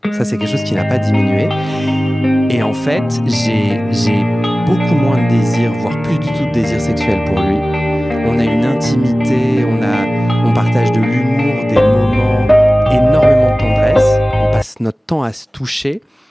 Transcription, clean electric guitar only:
\new Staff \with { instrumentName = "Clean electric guitar" } { \time 4/4 \key aes \lydian \tempo 4 = 82 aes8 ees'8 c'8 ees'8 g'8 ees'8 c'8 ees'8 | bes,8 d'8 bes8 d'8 aes'8 d'8 bes8 d'8 | ees8 d'8 bes8 d'8 g'8 d'8 bes8 d'8 | bes,8 d'8 bes8 d'8 aes'8 d'8 bes8 d'8 |
<aes g'>8 c'8 ees'8 g'8 c'8 ees'8 g'8 ees'8 | }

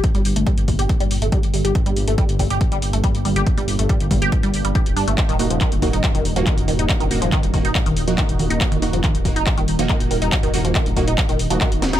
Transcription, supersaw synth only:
\new Staff \with { instrumentName = "Supersaw synth" } { \time 4/4 \key ees \lydian \tempo 4 = 140 r1 | r1 | r1 | r8 <bes ees' ges'>8 r8 <bes ees' ges'>16 r4 <bes ees' ges'>4~ <bes ees' ges'>16~ |
<bes ees' ges'>8 <bes ees' ges'>8 r8 <bes ees' ges'>16 r4 <bes ees' ges'>4~ <bes ees' ges'>16~ | <bes ees' ges'>8 <bes ees' ges'>8 r8 <bes ees' ges'>16 r4 <bes ees' ges'>4~ <bes ees' ges'>16~ | <bes ees' ges'>8 <bes ees' ges'>8 r8 <bes ees' ges'>16 r4 <bes ees' ges'>4~ <bes ees' ges'>16 | }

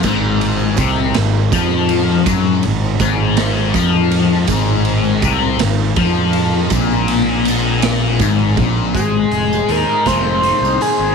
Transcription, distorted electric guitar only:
\new Staff \with { instrumentName = "Distorted electric guitar" } { \clef bass \time 6/8 \key aes \major \tempo 4. = 54 aes,4 c8 aes,8 f4 | ges8 aes,8 aes,4 f4 | aes,4 c8 aes,8 f4 | bes,2 aes,8 bes,8 |
aes8 aes'8 ees'8 c'8 ees'8 aes'8 | }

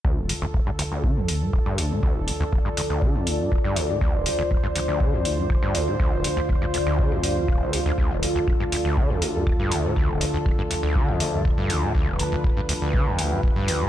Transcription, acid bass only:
\new Staff \with { instrumentName = "Acid bass" } { \clef bass \time 4/4 \key c \lydian \tempo 4 = 121 d,16 d,,16 d,16 d,16 d,,16 g,16 d,16 d,16 d16 f,16 d,16 g,16 d,,16 g,16 d,16 a,16 | d,16 d,,16 d,16 d,16 d,,16 g,16 d,16 d,16 d16 f,16 d,16 g,16 d,,16 g,16 d,16 a,16 | d,16 d,,16 d,16 d,16 d,,16 g,16 d,16 d,16 d16 f,16 d,16 g,16 d,,16 g,16 d,16 a,16 | d,16 d,,16 d,16 d,16 d,,16 g,16 d,16 d,16 d16 f,16 g,16 e,16 d,,16 d,16 c,16 d,16 |
d,16 d,,16 d,16 d,16 d,,16 g,16 d,16 d,16 d16 f,16 d,16 g,16 d,,16 g,16 d,16 a,16 | d,16 d,,16 d,16 d,16 d,,16 g,16 d,16 d,16 d16 f,16 d,16 g,16 d,,16 g,16 d,16 a,16 | d,16 d,,16 d,16 d,16 d,,16 g,16 d,16 d,16 d16 f,16 d,16 g,16 d,,16 g,16 d,16 a,16 | }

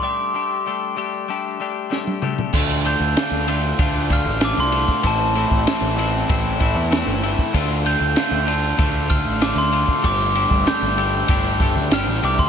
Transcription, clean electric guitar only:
\new Staff \with { instrumentName = "Clean electric guitar" } { \time 4/4 \key d \minor \tempo 4 = 96 <g a d' g'>8 <g a d' g'>8 <g a d' g'>8 <g a d' g'>8 <g a d' g'>8 <g a d' g'>8 <g a d' g'>8 <g a d' g'>8 | <d a d' f'>8 <d a d' f'>8 <d a d' f'>8 <d a d' f'>8 <d a d' f'>8 <d a d' f'>8 <d a d' f'>8 <d a d' f'>8 | <a, e a c' e'>8 <a, e a c' e'>8 <a, e a c' e'>8 <a, e a c' e'>8 <a, e a c' e'>8 <a, e a c' e'>8 <a, e a c' e'>8 <a, e a c' e'>8 | <d a d' f'>8 <d a d' f'>8 <d a d' f'>8 <d a d' f'>8 <d a d' f'>8 <d a d' f'>8 <d a d' f'>8 <d a d' f'>8 |
<g a d' g'>8 <g a d' g'>8 <g a d' g'>8 <g a d' g'>8 <g a d' g'>8 <g a d' g'>8 <g a d' g'>8 <g a d' g'>8 | }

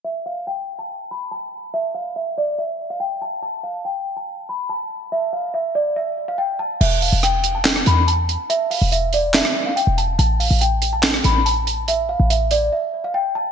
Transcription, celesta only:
\new Staff \with { instrumentName = "Celesta" } { \time 4/4 \key e \phrygian \tempo 4 = 142 e''8 f''8 g''8. a''8. b''8 a''4 | e''8 f''8 e''8 d''8 e''8. f''16 g''8 a''8 | a''8 f''8 g''8. a''8. b''8 a''4 | e''8 f''8 e''8 d''8 e''8. f''16 g''8 a''8 |
e''8 f''8 g''8. a''8. b''8 a''4 | e''8 f''8 e''8 d''8 e''8. f''16 g''8 a''8 | a''8 f''8 g''8. a''8. b''8 a''4 | e''8 f''8 e''8 d''8 e''8. f''16 g''8 a''8 | }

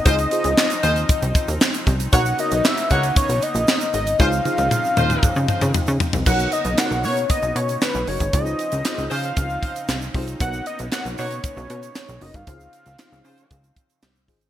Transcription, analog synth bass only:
\new Staff \with { instrumentName = "Analog synth bass" } { \clef bass \time 4/4 \key cis \dorian \tempo 4 = 116 cis,8 r16 cis,16 r8 dis,8 r16 bis,,16 r16 dis,16 r8 bis,,8 | b,,8 r16 b,,16 r8 cis,8 r16 b,,16 r16 ais,,16 r8 gis,,8 | cis,8 r16 cis,16 r8 dis,8 r16 cis16 r16 cis16 r16 cis16 r16 bis,,16 | b,,8 r16 b,,16 r16 b,,16 b,8 r16 b,,16 b,8 r16 b,,16 fis,,16 gis,,16 |
cis,8 r16 cis,16 r16 cis,16 cis8 cis,8 r8 bis,,8 bis,,8 | b,,8 r16 b,,16 r16 b,,16 b,8 r16 b,,16 b,8 r16 b,,16 fis,,16 gis,,16 | cis,8 r16 cis,16 r16 cis,16 cis8 cis,8 r8 bis,,8 gis,,8 | }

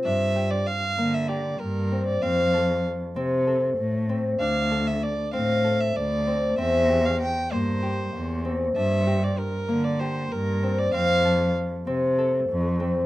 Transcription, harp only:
\new Staff \with { instrumentName = "Harp" } { \time 7/8 \key g \dorian \tempo 4 = 96 d'8 g'4 bes8 g'4 c'8 | c'8 a'4 c'8 a'4 c'8 | d'8 a'4 c'8 a'4 c'8 | c'8 g'4 bes8 g'4 c'8 |
d'8 g'4 bes8 g'4 c'8 | c'8 a'4 c'8 a'4 c'8 | }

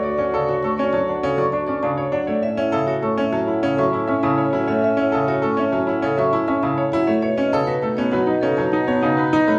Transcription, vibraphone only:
\new Staff \with { instrumentName = "Vibraphone" } { \time 4/4 \key a \mixolydian \tempo 4 = 100 d''16 fis''16 d''16 cis''16 cis'''16 d''16 a''16 fis''16 a'16 cis'''16 a''16 cis'''16 a''16 cis''16 fis''16 d''16 | e''16 fis''16 e''16 cis''16 cis'''16 e''16 a''16 fis''16 a'16 cis'''16 a''16 cis'''16 a''16 cis''16 fis''16 e''16 | e''16 fis''16 e''16 cis''16 cis'''16 e''16 a''16 fis''16 a'16 cis'''16 a''16 cis'''16 a''16 cis''16 fis''16 e''16 | cis''16 dis''16 cis''16 b'16 a''16 cis''16 fis''16 dis''16 a'16 a''16 fis''16 a''16 fis''16 b'16 dis''16 cis''16 | }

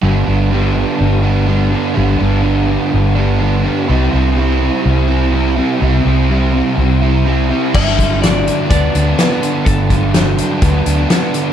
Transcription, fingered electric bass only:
\new Staff \with { instrumentName = "Fingered electric bass" } { \clef bass \time 4/4 \key g \major \tempo 4 = 125 g,,8 g,,4. g,,2 | g,,8 g,,4. g,,2 | c,8 c,4. c,2 | c,8 c,4. c,2 |
g,,2 d,8 d,8 r4 | g,,2 d,8 d,8 r4 | }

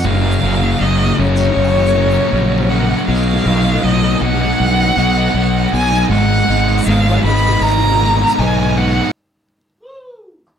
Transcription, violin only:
\new Staff \with { instrumentName = "Violin" } { \time 4/4 \key fis \major \tempo 4 = 79 eis''4 dis''8 cis''2 fis''8 | eis''4 dis''8 fis''2 gis''8 | fis''4 eis''8 b''8 ais''4 gis''8 fis''8 | }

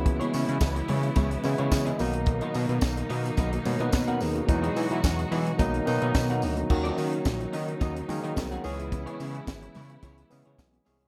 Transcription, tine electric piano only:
<<
  \new Staff \with { instrumentName = "Tine electric piano" } { \time 4/4 \key cis \dorian \tempo 4 = 108 r1 | r2 r8 cis''16 <dis' b'>8 <cis' ais'>16 <b gis'>16 <ais fis'>16~ | <ais fis'>16 r2. r8. | r1 |
r1 | }
  \new Staff \with { instrumentName = "Tine electric piano" } { \clef bass \time 4/4 \key cis \dorian <cis e gis b e'>4~ <cis e gis b e'>16 r4 r16 <cis e gis b e'>4 <b, dis fis ais dis'>8~ | <b, dis fis ais dis'>4~ <b, dis fis ais dis'>16 r2 r8. | <b, e fis gis dis'>4.~ <b, e fis gis dis'>16 r16 <b, dis fis ais dis'>8 <b, dis fis ais dis'>4. | <dis fis ais cis' fis'>4.~ <dis fis ais cis' fis'>16 r8. <dis fis ais cis' gis'>4 <e gis b cis' gis'>8~ |
<e gis b cis' gis'>4~ <e gis b cis' gis'>16 r4 r16 <e gis b cis' gis'>4 <e gis b cis' gis'>8 | }
>>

